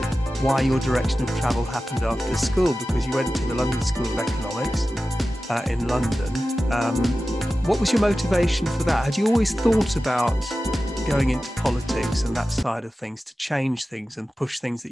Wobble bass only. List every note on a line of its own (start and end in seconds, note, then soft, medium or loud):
1.04 1.26 A1 medium
2.11 2.31 A1 medium
2.89 3.01 A1 loud
3.26 3.70 A1 medium
3.95 4.16 A1 loud
4.65 4.72 A1 loud
4.74 4.95 A1 loud
5.80 6.01 A1 medium
6.58 6.70 A1 loud
6.95 7.39 A1 loud
8.43 8.64 A1 loud
9.49 9.70 A1 loud
10.28 10.39 A1 loud
10.65 11.08 A1 medium
11.11 11.32 A1 loud
11.89 12.01 A1 loud
12.12 12.34 A1 loud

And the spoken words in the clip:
why your direction of travel happened after school because you went to the London School of Economics uh, in London. Um, what was your motivation for that? Had you always thought about going into politics and that side of things to change things and push things that